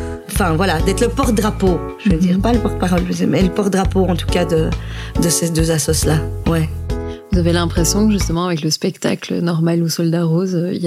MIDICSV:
0, 0, Header, 1, 4, 480
1, 0, Start_track
1, 0, Key_signature, 3, "minor"
1, 0, Tempo, 871713
1, 197, Time_signature, 4, 2, 24, 8
1, 4594, End_track
2, 0, Start_track
2, 0, Title_t, "Grand piano"
2, 0, Program_c, 0, 0
2, 0, Note_on_c, 0, 59, 91
2, 0, Note_on_c, 0, 64, 75
2, 0, Note_on_c, 0, 68, 94
2, 63, Note_off_c, 0, 59, 0
2, 65, Note_off_c, 0, 64, 0
2, 66, Note_off_c, 0, 68, 0
2, 437, Note_on_c, 0, 61, 83
2, 442, Note_on_c, 0, 66, 76
2, 444, Note_on_c, 0, 69, 80
2, 544, Note_off_c, 0, 61, 0
2, 546, Note_off_c, 0, 66, 0
2, 547, Note_off_c, 0, 69, 0
2, 917, Note_on_c, 0, 61, 91
2, 921, Note_on_c, 0, 66, 84
2, 922, Note_on_c, 0, 69, 90
2, 1024, Note_off_c, 0, 61, 0
2, 1026, Note_off_c, 0, 66, 0
2, 1027, Note_off_c, 0, 69, 0
2, 1399, Note_on_c, 0, 59, 83
2, 1402, Note_on_c, 0, 64, 74
2, 1405, Note_on_c, 0, 68, 99
2, 1505, Note_off_c, 0, 59, 0
2, 1507, Note_off_c, 0, 64, 0
2, 1508, Note_off_c, 0, 68, 0
2, 1879, Note_on_c, 0, 59, 89
2, 1881, Note_on_c, 0, 64, 81
2, 1884, Note_on_c, 0, 68, 95
2, 1985, Note_off_c, 0, 59, 0
2, 1986, Note_off_c, 0, 64, 0
2, 1988, Note_off_c, 0, 68, 0
2, 2357, Note_on_c, 0, 61, 89
2, 2362, Note_on_c, 0, 66, 82
2, 2365, Note_on_c, 0, 69, 90
2, 2464, Note_off_c, 0, 61, 0
2, 2467, Note_off_c, 0, 66, 0
2, 2468, Note_off_c, 0, 69, 0
2, 2837, Note_on_c, 0, 61, 85
2, 2842, Note_on_c, 0, 66, 80
2, 2843, Note_on_c, 0, 69, 92
2, 2944, Note_off_c, 0, 61, 0
2, 2947, Note_off_c, 0, 66, 0
2, 2947, Note_off_c, 0, 69, 0
2, 3316, Note_on_c, 0, 59, 82
2, 3320, Note_on_c, 0, 64, 79
2, 3324, Note_on_c, 0, 68, 96
2, 3424, Note_off_c, 0, 59, 0
2, 3426, Note_off_c, 0, 64, 0
2, 3428, Note_off_c, 0, 68, 0
2, 3473, Note_on_c, 0, 64, 22
2, 3473, Note_on_c, 0, 68, 25
2, 3506, Note_off_c, 0, 64, 0
2, 3506, Note_off_c, 0, 68, 0
2, 3795, Note_on_c, 0, 59, 87
2, 3799, Note_on_c, 0, 64, 74
2, 3800, Note_on_c, 0, 68, 95
2, 3903, Note_off_c, 0, 59, 0
2, 3905, Note_off_c, 0, 64, 0
2, 3906, Note_off_c, 0, 68, 0
2, 4273, Note_on_c, 0, 61, 79
2, 4277, Note_on_c, 0, 66, 75
2, 4279, Note_on_c, 0, 69, 90
2, 4382, Note_off_c, 0, 61, 0
2, 4384, Note_off_c, 0, 66, 0
2, 4385, Note_off_c, 0, 69, 0
2, 4594, End_track
3, 0, Start_track
3, 0, Title_t, "Fingered electric bass"
3, 0, Program_c, 1, 33
3, 0, Note_on_c, 1, 28, 94
3, 65, Note_off_c, 1, 28, 0
3, 200, Note_on_c, 1, 30, 91
3, 412, Note_off_c, 1, 30, 0
3, 439, Note_on_c, 1, 33, 106
3, 651, Note_off_c, 1, 33, 0
3, 679, Note_on_c, 1, 33, 94
3, 1026, Note_off_c, 1, 33, 0
3, 1315, Note_on_c, 1, 32, 90
3, 1390, Note_off_c, 1, 32, 0
3, 1400, Note_on_c, 1, 30, 81
3, 1612, Note_off_c, 1, 30, 0
3, 2121, Note_on_c, 1, 30, 93
3, 2467, Note_off_c, 1, 30, 0
3, 2517, Note_on_c, 1, 33, 74
3, 2805, Note_off_c, 1, 33, 0
3, 3239, Note_on_c, 1, 28, 80
3, 3313, Note_off_c, 1, 28, 0
3, 3319, Note_on_c, 1, 30, 76
3, 3531, Note_off_c, 1, 30, 0
3, 3561, Note_on_c, 1, 28, 92
3, 3907, Note_off_c, 1, 28, 0
3, 4039, Note_on_c, 1, 30, 106
3, 4251, Note_off_c, 1, 30, 0
3, 4280, Note_on_c, 1, 33, 97
3, 4492, Note_off_c, 1, 33, 0
3, 4520, Note_on_c, 1, 33, 93
3, 4594, Note_off_c, 1, 33, 0
3, 4594, End_track
4, 0, Start_track
4, 0, Title_t, "Drums"
4, 197, Note_on_c, 9, 36, 105
4, 253, Note_off_c, 9, 36, 0
4, 438, Note_on_c, 9, 36, 76
4, 438, Note_on_c, 9, 42, 73
4, 493, Note_off_c, 9, 36, 0
4, 494, Note_off_c, 9, 42, 0
4, 679, Note_on_c, 9, 36, 96
4, 679, Note_on_c, 9, 37, 90
4, 734, Note_off_c, 9, 36, 0
4, 734, Note_off_c, 9, 37, 0
4, 919, Note_on_c, 9, 42, 64
4, 920, Note_on_c, 9, 36, 73
4, 974, Note_off_c, 9, 42, 0
4, 975, Note_off_c, 9, 36, 0
4, 1159, Note_on_c, 9, 36, 100
4, 1214, Note_off_c, 9, 36, 0
4, 1398, Note_on_c, 9, 36, 83
4, 1398, Note_on_c, 9, 42, 70
4, 1453, Note_off_c, 9, 36, 0
4, 1453, Note_off_c, 9, 42, 0
4, 1639, Note_on_c, 9, 37, 103
4, 1640, Note_on_c, 9, 36, 104
4, 1694, Note_off_c, 9, 37, 0
4, 1695, Note_off_c, 9, 36, 0
4, 1876, Note_on_c, 9, 42, 65
4, 1879, Note_on_c, 9, 36, 80
4, 1932, Note_off_c, 9, 42, 0
4, 1934, Note_off_c, 9, 36, 0
4, 2120, Note_on_c, 9, 36, 91
4, 2175, Note_off_c, 9, 36, 0
4, 2360, Note_on_c, 9, 36, 85
4, 2360, Note_on_c, 9, 42, 72
4, 2415, Note_off_c, 9, 36, 0
4, 2415, Note_off_c, 9, 42, 0
4, 2600, Note_on_c, 9, 36, 98
4, 2602, Note_on_c, 9, 37, 98
4, 2655, Note_off_c, 9, 36, 0
4, 2657, Note_off_c, 9, 37, 0
4, 2837, Note_on_c, 9, 42, 60
4, 2839, Note_on_c, 9, 36, 78
4, 2892, Note_off_c, 9, 42, 0
4, 2894, Note_off_c, 9, 36, 0
4, 3079, Note_on_c, 9, 36, 103
4, 3134, Note_off_c, 9, 36, 0
4, 3318, Note_on_c, 9, 36, 81
4, 3318, Note_on_c, 9, 42, 66
4, 3373, Note_off_c, 9, 36, 0
4, 3373, Note_off_c, 9, 42, 0
4, 3559, Note_on_c, 9, 36, 104
4, 3561, Note_on_c, 9, 37, 97
4, 3614, Note_off_c, 9, 36, 0
4, 3616, Note_off_c, 9, 37, 0
4, 3799, Note_on_c, 9, 36, 85
4, 3799, Note_on_c, 9, 42, 66
4, 3854, Note_off_c, 9, 36, 0
4, 3854, Note_off_c, 9, 42, 0
4, 4038, Note_on_c, 9, 36, 96
4, 4093, Note_off_c, 9, 36, 0
4, 4278, Note_on_c, 9, 36, 86
4, 4280, Note_on_c, 9, 42, 68
4, 4333, Note_off_c, 9, 36, 0
4, 4335, Note_off_c, 9, 42, 0
4, 4518, Note_on_c, 9, 36, 106
4, 4521, Note_on_c, 9, 37, 94
4, 4573, Note_off_c, 9, 36, 0
4, 4576, Note_off_c, 9, 37, 0
4, 4594, End_track
0, 0, End_of_file